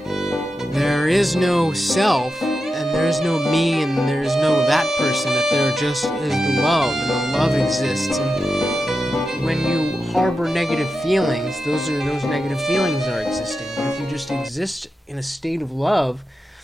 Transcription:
X:1
M:2/4
L:1/16
Q:"Swing" 1/4=116
K:Cm
V:1 name="Fiddle"
=B4 B d3 | c6 d2 | c4 e4 | d4 G3 z |
e4 d4 | d4 =B3 z | g4 f4 | e4 c2 e2 |
d4 =B3 c | c6 z2 | [K:Eb] d4 e4 | c4 G2 B2 |
d4 e4 | _d4 B2 c2 |]
V:2 name="Steel-string acoustic guitar"
z2 [=B,DG]2 z2 [B,DG]2 | z2 [CEG]2 z2 [CEG]2 | z2 [CEG]2 z2 [CEG]2 | z2 [=B,DG]2 z2 [B,DG]2 |
z2 [CEG]2 z2 [CEG]2 | z2 [=B,DG]2 z2 [B,DG]2 | z2 [=B,DG]2 z2 [B,DG]2 | z2 [CEG]2 z2 [CEG]2 |
z2 [=B,DG]2 z2 [B,DG]2 | z2 [CEG]2 z2 [CEG]2 | [K:Eb] z2 [B,EG]2 z2 [B,EG]2 | z2 [CEG]2 z2 [CEG]2 |
z2 [CEA]2 z2 [CEA]2 | z2 [_DFA]2 z2 [DFA]2 |]
V:3 name="Tuba" clef=bass
G,,,4 =B,,,4 | C,,4 G,,4 | z8 | z8 |
z8 | z8 | G,,4 D,,4 | C,,4 G,,4 |
G,,,4 =B,,,4 | C,,4 B,,,4 | [K:Eb] z8 | z8 |
z8 | z8 |]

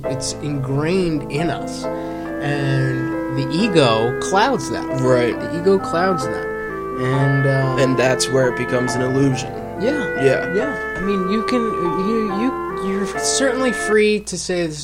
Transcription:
X:1
M:4/4
L:1/16
Q:1/4=69
K:Am
V:1 name="Clarinet"
z8 E8 | ^G4 E4 D2 C2 A2 =G2 | A2 F2 A2 A4 z2 B4 | A2 G6 F2 G2 A2 A2 |]
V:2 name="Grand piano"
[Ace]6 f2 [Ace]2 d4 c2 | [E^GB]6 e2 d4 [EAc]4 | [dfa]6 b2 [dfa]2 g4 f2 | [A^ce]6 a2 g4 [Adf]4 |]
V:3 name="Grand piano"
A,,, A, B, A, E, A, E, C E,, A, B, A, E, A, E, C | ^G,,, B, C B, E, B, E, E A,,, A, B, A, E, A, E, C | D,, A, B, A, F, A, F, C A,, A, B, A, F, A, F, C | ^C,, A, B, A, E, A, E, ^C D,, A, B, A, D, A, D, F |]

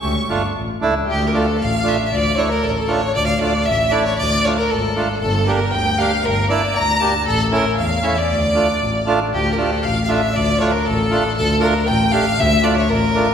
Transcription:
X:1
M:2/4
L:1/16
Q:1/4=117
K:Dm
V:1 name="Violin"
^c'3- c'/2 z4 z/2 | G2 A2 f4 | d2 ^c B A A c2 | d2 d3/2 f/2 e2 d2 |
d3 B A4 | A2 B2 g2 f2 | B2 d2 b4 | A2 B2 f3 d- |
d6 z2 | G4 f2 e2 | d2 ^c B A4 | A2 B2 g2 f2 |
e2 d ^c B4 |]
V:2 name="Violin"
^c'4 z4 | G3/2 B/2 A2 f2 e3/2 e/2 | d2 ^c B A/2 B/2 A c2 | d f d2 e2 d ^c |
d2 ^c B A4 | A2 B2 g2 f2 | B2 d2 b2 a2 | A2 B2 f2 e d- |
d6 z2 | G3/2 B/2 A2 f3/2 f/2 e2 | d2 ^c B A4 | A2 B2 g2 f2 |
e2 d ^c B4 |]
V:3 name="Accordion"
z2 [A,DF] z3 [A,DE] z | z2 [A,DF] z3 [A,DF] z | z2 [A,DE] z3 [A,DF] z | z2 [A,DF] z3 [A,DE] z |
z2 [A,DF] z3 [A,DF] z | z2 [B,DG] z3 [B,DG] z | z2 [B,DE] z3 [B,DG] z | z2 [A,^CE] z3 [A,CE] z |
z2 [A,DF] z3 [A,DF] z | z2 [A,DF] z3 [A,DF] z | z2 [A,DF] z3 [A,DF] z | z2 [A,DF] z3 [A,DG] z |
z2 [A,DF] z3 [A,DF] z |]
V:4 name="Double bass" clef=bass
D,,2 G,,,2 A,,,2 ^C,,2 | D,,4 A,,,4 | D,,4 A,,,4 | D,,4 A,,,4 |
D,,4 ^G,,,4 | G,,,4 D,,4 | G,,,4 D,,4 | A,,,4 E,,4 |
D,,4 A,,,4 | D,,4 A,,,4 | D,,4 A,,,4 | D,,4 A,,,4 |
D,,4 A,,,4 |]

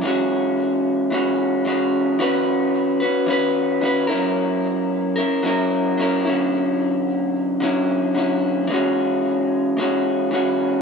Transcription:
X:1
M:4/4
L:1/8
Q:1/4=111
K:Elyd
V:1 name="Clean electric guitar"
[E,G,CF]4 [E,G,CF]2 [E,G,CF]2 | [E,CFB]3 [CFB] [E,CFB]2 [E,CFB] [F,CEA]- | [F,CEA]3 [CEA] [F,CEA]2 [F,CEA] [=D,F,CE]- | [=D,F,CE]4 [D,F,CE]2 [D,F,CE]2 |
[E,G,CF]4 [E,G,CF]2 [E,G,CF]2 |]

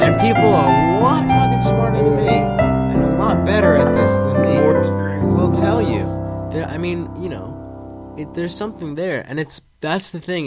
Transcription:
X:1
M:2/4
L:1/16
Q:1/4=82
K:C
V:1 name="Grand piano"
e g f g a4 | g6 f2 | e6 d B | c2 d c B4 |
[C,,G,,E,G,CEe]8- | [C,,G,,E,G,CEe]8 |]
V:2 name="Grand piano" clef=bass
A,,,2 [C,E,E]4 [C,E,E]2 | B,,,2 [D,G,D]4 [D,G,D]2 | C,,2 [E,G,C]2 F,,2 [F,A,D]2 | G,,2 [E,G,C]2 G,,2 [F,G,D]2 |
z8 | z8 |]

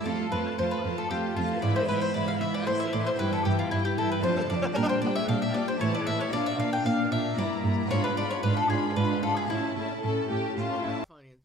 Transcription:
X:1
M:3/4
L:1/16
Q:1/4=115
K:Ddor
V:1 name="Violin section"
a2 a2 a2 a2 a2 a2 | b2 b2 b2 b2 c'2 c'2 | g2 g2 g2 g2 a2 a2 | [K:Aphr] g2 g2 g2 g2 a2 a2 |
f2 f2 f2 f2 b2 b2 | =b2 b2 b2 b2 b2 b2 | a2 a2 a2 a2 a2 a2 |]
V:2 name="Mandolin"
A2 B2 c B2 A G2 F2 | d c B c d f e d c e d c | B A G F E G A B c2 d2 | [K:Aphr] B c d e f e d c ^c d e c |
d e f g f2 e2 d4 | ^c =B d c B A ^G2 B2 A G | E8- E2 z2 |]
V:3 name="Violin section"
F2 F2 F2 F2 F2 F2 | E2 E2 E2 E2 E2 E2 | E2 E2 E2 E2 D2 D2 | [K:Aphr] D2 D2 D2 D2 E2 E2 |
D2 D2 D2 D2 E2 E2 | ^E2 E2 E2 E2 E2 E2 | E2 E2 A2 G2 F2 E2 |]
V:4 name="Viola section"
A,2 A,2 A,2 A,2 A,2 A,2 | E,2 E,2 E,2 E,2 E,2 E,2 | E,2 E,2 E,2 E,2 F,2 F,2 | [K:Aphr] G,2 G,2 G,2 G,2 E,2 E,2 |
B,2 B,2 B,2 B,2 B,2 B,2 | D2 D2 D2 D2 D2 D2 | ^C2 C2 C2 C2 C2 C2 |]
V:5 name="Harpsichord"
[A,DF]12 | [B,E]8 [A,E]4 | [B,E]8 [A,DF]4 | [K:Aphr] [B,DG]8 [A,EA]4 |
[B,DF]8 [B,DE]4 | [=B,D^E]12 | [A,^CE]12 |]
V:6 name="Harpsichord" clef=bass
F,,2 F,,2 F,,2 F,,2 F,,2 F,,2 | ^G,,2 G,,2 G,,2 G,,2 A,,2 A,,2 | G,,2 G,,2 G,,2 G,,2 F,,2 F,,2 | [K:Aphr] B,,2 B,,2 B,,2 B,,2 A,,2 A,,2 |
B,,2 B,,2 B,,2 B,,2 G,,2 G,,2 | ^G,,2 G,,2 G,,2 G,,2 G,,2 G,,2 | A,,2 A,,2 A,,2 A,,2 A,,2 A,,2 |]
V:7 name="Cello section" clef=bass
F,,2 F,,2 F,,2 F,,2 F,,2 F,,2 | ^G,,2 G,,2 G,,2 G,,2 A,,2 A,,2 | G,,2 G,,2 G,,2 G,,2 F,,2 F,,2 | [K:Aphr] B,,2 B,,2 B,,2 B,,2 A,,2 A,,2 |
B,,2 B,,2 B,,2 B,,2 G,,2 G,,2 | ^G,,2 G,,2 G,,2 G,,2 G,,2 G,,2 | A,,2 A,,2 A,,2 A,,2 A,,2 A,,2 |]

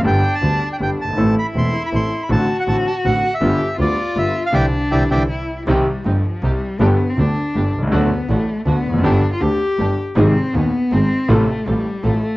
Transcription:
X:1
M:3/4
L:1/16
Q:1/4=160
K:C
V:1 name="Bandoneon"
g3 a4 g g2 a2- | a2 b2 c'3 b c'3 b | a3 ^f a2 a2 f3 e- | e4 d4 e3 f |
[deg]2 z2 [deg]2 [deg]2 z4 | [K:Cm] z12 | z12 | z12 |
z12 | z12 | z12 |]
V:2 name="String section"
z12 | z12 | z12 | z12 |
z12 | [K:Cm] [CEG]2 z2 [CEG]2 z2 [CEG]2 z2 | [=B,DG]2 z2 [B,DG]2 z2 [B,DG]2 z2 | [=A,D^F]2 z2 [A,DF]2 z2 [A,DF]2 z2 |
[=B,DG]2 z2 [B,DG]2 z2 [B,DG]2 z2 | [CEA]2 z2 [CEA]2 z2 [CEA]2 z2 | [CF=A]2 z2 [CFA]2 z2 [CFA]2 z2 |]
V:3 name="Cello"
D8- D2 z2 | E12 | ^F12 | G4 F8 |
D8 E4 | [K:Cm] G,4 F,4 G,4 | =B,3 C D6 z2 | =B,4 =A,4 B,4 |
D3 F G6 z2 | C4 =B,4 C4 | =A,4 G,4 A,4 |]
V:4 name="Grand piano" clef=bass
[G,,,G,,D,G,B,G]2 z2 [D,,D,G,B,G]2 z2 [G,,,G,,D,G,B,G]2 z/2 ^F,,,/2 G,,,/2 _A,,,/2 | [A,,,A,,E,A,CA]2 z2 [E,,,E,,E,A,CA]2 z2 [A,,,A,,E,A,CA]2 z2 | [A,,,A,,D,A,C^F]2 z2 [A,,,A,,D,A,CF]2 z2 [A,,,A,,D,A,CF]2 z2 | [G,,,G,,D,G,B,F]2 z2 [D,,D,G,B,F]2 z2 [G,,,G,,D,G,B,F]2 z2 |
[D,E,G,]2 z2 [D,E,G,]2 [D,E,G,]2 z4 | [K:Cm] [C,,C,E,G,CG]2 z2 [G,,,G,,]2 z2 [C,,C,]2 z2 | [G,,,G,,D,G,=B,G]2 z2 [D,,D,]2 z2 [G,,,G,,]2 z/2 =B,,,/2 C,,/2 _D,,/2 | [D,,D,^F,=A,^F]2 z2 [=A,,,=A,,]2 z2 [D,,D,]2 z/2 =E,,/2 =F,,/2 ^F,,/2 |
[G,,,G,,D,G,=B,G]2 z2 [D,,D,]2 z2 [G,,,G,,]2 z2 | [A,,,A,,C,E,A,E]2 z2 [E,,,E,,]2 z2 [A,,,A,,]2 z2 | [=A,,,=A,,C,F,=A,F]2 z2 [A,,,A,,]2 z2 [A,,,A,,]2 z2 |]
V:5 name="Double bass" clef=bass
G,,,2 z2 D,,2 z2 G,,,2 G,,,2 | A,,,2 z2 E,,,2 z2 A,,,2 z2 | A,,,2 z2 A,,,2 z2 A,,,2 z2 | G,,,2 z2 D,,2 z2 G,,,2 z2 |
C,,2 z2 C,,2 C,,2 z4 | [K:Cm] C,,2 z2 G,,,2 z2 C,,2 z2 | G,,,2 z2 D,,2 z2 G,,,2 C,,2 | D,,2 z2 =A,,,2 z2 D,,2 F,,,2 |
G,,,2 z2 D,,2 z2 G,,,2 z2 | A,,,2 z2 E,,2 z2 A,,,2 z2 | =A,,,2 z2 A,,,2 z2 A,,,2 z2 |]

